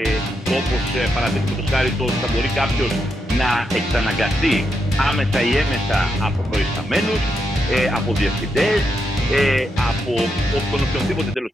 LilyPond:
<<
  \new Staff \with { instrumentName = "Distorted electric guitar" } { \clef bass \time 4/4 \key g \minor \tempo 4 = 148 g,8 r8 f8 g,4 f,8 g,8 g,8 | g,8 g,8 bes,8 g,4 bes,8 g,8 r8 | g,8 r8 f8 g,4 f,8 g,8 g,8 | g,8 g,8 bes,8 g,4 bes,8 g,8 r8 |
g,8 r8 f8 g,4 f,8 g,8 g,8 | g,8 g,8 bes,8 g,4 bes,8 g,8 r8 | g,8 r8 f8 g,4 f,8 g,8 g,8 | }
  \new Staff \with { instrumentName = "Distorted electric guitar" } { \clef bass \time 4/4 \key g \minor g,8 r8 f8 g,4 f,8 g,8 g,8 | g,8 g,8 bes,8 g,4 bes,8 g,8 r8 | g,8 r8 f8 g,4 f,8 g,8 g,8 | g,8 g,8 bes,8 g,4 bes,8 g,8 r8 |
g,8 r8 f8 g,4 f,8 g,8 g,8 | g,8 g,8 bes,8 g,4 bes,8 g,8 r8 | g,8 r8 f8 g,4 f,8 g,8 g,8 | }
  \new Staff \with { instrumentName = "Picked electric bass" } { \clef bass \time 4/4 \key g \minor g,,8 r8 f,8 g,,4 f,,8 g,,8 g,,8 | g,,8 g,,8 bes,,8 g,,4 bes,,8 g,,8 r8 | g,,8 r8 f,8 g,,4 f,,8 g,,8 g,,8 | g,,8 g,,8 bes,,8 g,,4 bes,,8 g,,8 r8 |
g,,8 r8 f,8 g,,4 f,,8 g,,8 g,,8 | g,,8 g,,8 bes,,8 g,,4 bes,,8 g,,8 r8 | g,,8 r8 f,8 g,,4 f,,8 g,,8 g,,8 | }
  \new DrumStaff \with { instrumentName = "Drums" } \drummode { \time 4/4 <bd cymr>16 sn16 cymr8 <cymr sn>8 <bd cymr>16 sn16 cymr8 <bd cymr>8 <cymr sn>8 cymr8 | <bd cymr>16 sn16 cymr8 <cymr sn>8 <bd cymr>8 cymr8 <bd cymr>8 <cymr sn>8 cymr8 | <bd cymr>16 sn16 cymr8 <cymr sn>8 <bd cymr>8 cymr8 <bd cymr>8 <cymr sn>8 cymr8 | <bd cymr>8 cymr8 <cymr sn>8 <bd cymr>16 sn16 cymr8 <bd cymr>8 sn8 toml16 tomfh16 |
<bd cymr>8 cymr8 <cymr sn>8 <bd cymr>16 sn16 cymr8 <bd cymr>8 <cymr sn>8 cymr8 | <bd cymr>8 cymr8 <cymr sn>8 <bd cymr>8 cymr8 <bd cymr>8 <cymr sn>8 cymr8 | <bd cymr>16 sn16 cymr8 <cymr sn>8 <bd cymr>16 sn16 cymr8 <bd cymr>8 <cymr sn>8 cymr8 | }
>>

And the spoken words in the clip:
όπως ε, παραδείγματος χάρη το ότι θα μπορεί κάποιος να εξαναγκαστεί άμεσα ή έμεσα από προϊσταμένους, ε, από διευθυντές, ε, από τον οποιονδήποτε τέλος